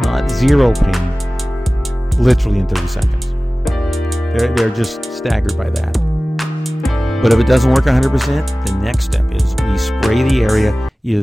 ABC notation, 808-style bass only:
X:1
M:4/4
L:1/16
Q:"Swing 16ths" 1/4=66
K:C
V:1 name="808-style bass" clef=bass
F,,,2 F,,,4- F,,, F,,,2 F,,, F,,,3 F,,,3 | _E,,4 z3 E,,3 _E,4 G,,2 | C,,2 C,,4- C,, B,,,3 C,,2 E,, C,,2 B,,, |]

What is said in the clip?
not zero pain, literally in 30 seconds. They're, they're just staggered by that. But if it doesn't work 100%, the next step is we spray the area, either